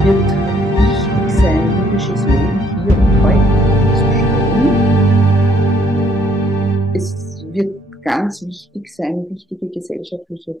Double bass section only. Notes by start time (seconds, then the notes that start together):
0.18 G2
0.48 G2
0.79 G2
1.09 G2
1.39 G2
1.70 G2
2.30 G2
2.60 G2
2.90 G2